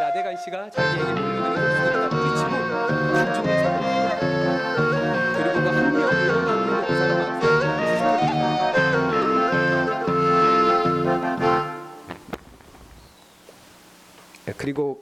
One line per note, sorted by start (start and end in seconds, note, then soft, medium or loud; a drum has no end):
0.00 0.49 F5 loud
0.75 1.16 F1 loud
0.75 0.97 A4 medium
0.75 0.96 C5 loud
0.75 darbuka dum loud
0.98 1.12 F3 medium
0.98 1.12 A3 medium
0.98 1.12 C4 medium
0.98 1.13 F4 medium
0.98 1.19 F#4 medium
0.98 1.17 A#4 medium
1.16 1.40 C2 loud
1.16 1.57 F4 medium
1.16 1.57 A4 medium
1.16 darbuka tek medium
1.27 darbuka tek soft
1.38 1.51 F3 medium
1.38 1.51 A3 medium
1.38 1.52 C4 medium
1.38 1.51 F4 medium
1.38 darbuka tek medium
1.46 darbuka tek soft
1.55 1.90 F1 loud
1.55 1.93 A4 medium
1.55 1.96 C5 loud
1.55 darbuka dum loud
1.67 darbuka tek soft
1.75 1.88 F3 medium
1.75 1.89 A3 medium
1.75 1.89 C4 medium
1.75 1.89 F4 medium
1.75 darbuka tek medium
1.91 2.06 F3 medium
1.91 2.06 A3 medium
1.91 2.07 C4 medium
1.91 2.08 F4 medium
1.91 2.07 F4 medium
1.91 2.11 A4 medium
1.91 darbuka tek medium
2.04 2.46 F#4 medium
2.04 darbuka tek soft
2.11 2.48 D#2 loud
2.11 2.47 A#4 loud
2.11 darbuka dum loud
2.33 2.46 F#3 medium
2.33 2.46 A#3 medium
2.33 2.47 D#4 medium
2.33 2.47 F#4 medium
2.33 darbuka tek medium
2.48 2.72 A#1 loud
2.48 2.68 F#4 medium
2.48 2.72 C5 medium
2.48 darbuka tek medium
2.63 darbuka tek soft
2.68 2.84 F#3 medium
2.68 2.84 A#3 medium
2.68 2.87 F#4 medium
2.68 2.90 A#4 medium
2.72 2.85 D#4 medium
2.72 2.85 F#4 medium
2.72 darbuka tek medium
2.81 darbuka tek soft
2.87 3.22 D#2 loud
2.87 3.26 F#4 medium
2.87 3.28 C5 loud
2.87 darbuka dum loud
3.09 3.22 F#3 medium
3.09 3.23 A#3 medium
3.09 3.23 D#4 medium
3.09 3.24 F#4 medium
3.09 darbuka tek medium
3.24 3.40 F#3 medium
3.24 3.40 A#3 medium
3.24 3.40 D#4 medium
3.24 3.42 A#4 medium
3.24 3.43 C#5 medium
3.24 darbuka tek loud
3.28 3.40 F#4 medium
3.37 darbuka tek soft
3.43 3.83 F2 loud
3.43 3.64 C5 loud
3.43 3.67 D#5 loud
3.43 darbuka dum loud
3.63 3.78 F3 medium
3.63 3.78 A3 medium
3.63 3.79 C4 medium
3.63 3.78 C#5 medium
3.63 3.82 F5 medium
3.63 darbuka tek medium
3.67 3.79 F4 medium
3.79 4.09 C5 loud
3.79 4.13 F5 medium
3.83 4.07 C2 loud
3.83 darbuka tek medium
4.04 4.17 F3 medium
4.04 4.17 A3 medium
4.04 4.18 C4 medium
4.04 4.18 F4 medium
4.04 darbuka tek medium
4.09 4.18 C5 medium
4.09 4.17 D#5 medium
4.14 4.59 C#5 medium
4.14 darbuka tek soft
4.18 4.55 F2 loud
4.18 4.58 A4 medium
4.18 darbuka dum loud
4.32 darbuka tek soft
4.41 4.55 F3 medium
4.41 4.56 A3 medium
4.41 4.56 C4 medium
4.41 4.56 F4 medium
4.41 darbuka tek medium
4.57 4.73 F3 medium
4.57 4.73 A3 medium
4.57 4.73 C4 medium
4.57 4.79 A4 medium
4.57 4.76 C5 loud
4.57 darbuka tek medium
4.62 4.74 F4 medium
4.68 darbuka tek soft
4.75 5.17 D#2 loud
4.75 4.97 F#4 medium
4.75 4.94 A#4 loud
4.75 darbuka dum loud
4.88 darbuka tek soft
4.93 5.16 A#4 medium
4.93 5.16 C#5 medium
4.97 5.12 F#3 medium
4.97 5.12 A#3 medium
4.97 5.12 D#4 medium
4.97 5.13 F#4 medium
4.97 darbuka tek medium
5.08 darbuka tek soft
5.14 5.40 A#1 loud
5.14 5.36 F#4 medium
5.14 5.37 C5 loud
5.14 darbuka tek medium
5.27 darbuka tek soft
5.35 5.51 F#3 medium
5.35 5.51 A#3 medium
5.35 5.55 A#4 medium
5.35 5.56 C#5 medium
5.35 darbuka tek medium
5.39 5.51 D#4 medium
5.39 5.52 F#4 medium
5.47 darbuka tek soft
5.54 5.89 D#2 medium
5.54 5.89 F#4 medium
5.54 5.93 C5 loud
5.54 darbuka dum loud
5.74 5.88 F#3 medium
5.74 5.88 A#3 medium
5.74 5.88 D#4 medium
5.74 5.88 F#4 medium
5.74 darbuka tek medium
5.85 darbuka tek soft
5.90 6.05 F#3 medium
5.90 6.05 A#3 medium
5.90 6.06 D#4 medium
5.90 6.11 F#4 medium
5.90 6.06 F#4 medium
5.90 6.09 A#4 loud
5.90 darbuka tek medium
6.08 6.31 A4 loud
6.08 6.31 C5 loud
6.08 darbuka dum medium
6.12 6.50 F2 loud
6.29 6.44 F3 medium
6.29 6.44 A3 medium
6.29 6.45 C4 medium
6.29 6.45 F4 medium
6.29 6.49 F#4 medium
6.29 6.50 A#4 loud
6.29 darbuka tek medium
6.47 6.73 C2 medium
6.47 6.70 F4 medium
6.47 6.69 A4 loud
6.47 darbuka tek medium
6.61 darbuka tek soft
6.67 6.83 F3 medium
6.67 6.83 A3 medium
6.67 6.83 C4 medium
6.67 6.84 F4 medium
6.67 6.81 F#4 medium
6.67 6.80 A#4 medium
6.72 darbuka tek medium
6.81 7.24 A4 medium
6.81 6.86 A#4 medium
6.81 7.16 C5 loud
6.81 6.86 C#5 medium
6.81 darbuka tek soft
6.89 7.22 F2 medium
6.89 darbuka dum loud
7.00 darbuka tek soft
7.08 7.20 F3 medium
7.08 7.21 A3 medium
7.08 7.21 C4 medium
7.08 7.21 F4 medium
7.08 darbuka tek medium
7.25 7.38 F3 medium
7.25 7.38 A3 medium
7.25 7.39 C4 medium
7.25 7.39 F4 medium
7.25 darbuka tek medium
7.36 darbuka tek soft
7.40 7.83 D#2 loud
7.40 7.63 F#4 loud
7.40 7.63 A#4 loud
7.45 darbuka dum loud
7.61 7.77 F#3 medium
7.61 7.77 A#3 medium
7.61 7.77 D#4 medium
7.61 7.78 A#4 medium
7.61 7.80 C#5 medium
7.65 7.78 F#4 medium
7.65 darbuka tek medium
7.78 8.01 A#4 medium
7.78 8.01 D#5 loud
7.83 8.06 A#1 loud
7.83 darbuka tek medium
7.94 darbuka tek soft
7.99 8.15 F#3 medium
7.99 8.16 A#3 medium
7.99 8.19 C#5 medium
7.99 8.20 F5 loud
8.03 8.16 D#4 medium
8.03 8.16 F#4 medium
8.03 darbuka tek medium
8.18 8.28 D#5 medium
8.18 8.30 F#5 loud
8.22 8.54 D#2 loud
8.22 darbuka dum medium
8.27 8.33 F5 medium
8.27 8.34 A5 medium
8.32 8.73 D#5 medium
8.32 8.72 F#5 loud
8.32 darbuka tek soft
8.40 8.53 F#3 medium
8.40 8.53 A#3 medium
8.40 8.53 D#4 medium
8.40 8.54 F#4 medium
8.40 darbuka tek medium
8.57 8.70 F#3 medium
8.57 8.70 A#3 medium
8.57 8.71 D#4 medium
8.57 8.71 F#4 medium
8.68 darbuka tek soft
8.73 8.96 A4 medium
8.73 8.95 C5 loud
8.73 darbuka dum loud
8.77 9.15 F2 loud
8.94 9.09 F3 medium
8.94 9.09 A3 medium
8.94 9.09 C4 medium
8.94 9.10 F4 medium
8.94 9.15 F#4 medium
8.94 9.14 A#4 loud
8.94 darbuka tek medium
9.12 9.37 C2 loud
9.12 9.24 F4 medium
9.12 9.24 A4 loud
9.12 darbuka tek medium
9.22 9.31 D#4 medium
9.22 9.26 F#4 medium
9.22 9.50 A4 loud
9.22 darbuka tek soft
9.29 9.54 F4 medium
9.34 9.47 F3 medium
9.34 9.47 A3 medium
9.34 9.48 C4 medium
9.34 9.48 F4 medium
9.34 darbuka tek medium
9.46 9.86 C5 loud
9.46 darbuka tek soft
9.52 9.85 F2 loud
9.52 9.89 A4 medium
9.52 darbuka dum loud
9.64 darbuka tek soft
9.70 9.83 F3 medium
9.70 9.84 A3 medium
9.70 9.84 C4 medium
9.70 9.84 F4 medium
9.70 darbuka tek medium
9.86 10.01 F3 medium
9.86 10.02 A3 medium
9.86 10.02 C4 medium
9.86 10.02 F4 medium
9.86 9.92 A4 medium
9.91 9.95 F4 medium
9.91 darbuka tek medium
10.00 10.09 F#4 medium
10.00 10.07 A#4 medium
10.00 darbuka tek soft
10.06 10.46 F2 loud
10.06 11.21 F4 loud
10.06 11.20 A4 loud
10.06 darbuka dum medium
10.18 darbuka tek soft
10.27 10.40 F3 medium
10.27 10.40 A3 medium
10.27 10.41 C4 medium
10.27 10.41 F4 medium
10.27 darbuka tek medium
10.39 darbuka tek soft
10.46 10.69 C2 loud
10.46 darbuka tek medium
10.59 darbuka tek soft
10.67 10.79 F3 medium
10.67 10.79 A3 medium
10.67 10.79 C4 medium
10.67 10.80 F4 medium
10.67 darbuka tek medium
10.85 11.17 F2 loud
10.85 darbuka dum loud
10.97 darbuka tek soft
11.04 11.16 F3 medium
11.04 11.16 A3 medium
11.04 11.17 C4 medium
11.04 11.16 F4 medium
11.04 darbuka tek medium
11.14 darbuka tek soft
11.21 11.33 F3 medium
11.21 11.34 A3 medium
11.21 11.34 C4 medium
11.21 11.34 F4 medium
11.21 darbuka tek medium
11.32 darbuka tek soft
11.37 11.57 F1 medium
11.37 11.58 F3 medium
11.37 11.58 A3 medium
11.37 11.58 C4 medium
11.37 11.58 F4 loud
11.37 11.58 F4 medium
11.37 11.58 A4 medium
11.37 darbuka dum medium